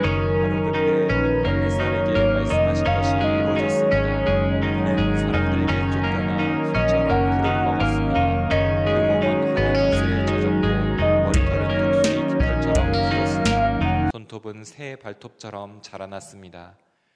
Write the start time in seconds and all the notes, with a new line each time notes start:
Already playing: G#3
0.04 F#1 D#3 F#3 C#4 D#4 A#4 A#5
0.74 D#3
1.09 A#1 C#4 B4
1.45 F#1 A#3 C#5
1.80 D#3
2.15 G#1 A#3
2.50 F1 D#3 D#5
2.86 F#1 D#3 C#4 G#4 F5
3.21 G#3 D#5
3.56 D#3 C#5
3.92 G#1 C#4
4.26 F#1 G#3
4.63 D#3
4.98 G#1 G#3
5.34 F1 D#3
5.68 F#1 D#3 C#4 A#4
6.04 A#3
6.39 D#3
6.75 A#1 C#4 D#5
7.10 F#1 A#3 F#5
7.45 D#3
7.80 G#1 A#3 F5
8.15 F1 D#3
8.51 F#1 D#3 F#3 C#4 D#4 G#4 D#5
8.87 G#3
9.22 D#3 C#5
9.57 G#1 B3
9.75 C#4
9.92 F#1 G#3
10.28 D#3
10.63 G#1 G#3
10.99 F1 D#3 D#5
11.33 F#1 D#3 F#3 C#4 A#4 C#5, kick, closed hi-hat
11.69 A#3
12.04 D#3, snare, closed hi-hat
12.40 A#1 C#4 D#5, kick
12.75 F#1 G#3 F5, kick, closed hi-hat
12.93 A#3
13.11 D#3
13.45 G#1 A#3, snare, closed hi-hat
13.81 F1 D#3
13.85 F#5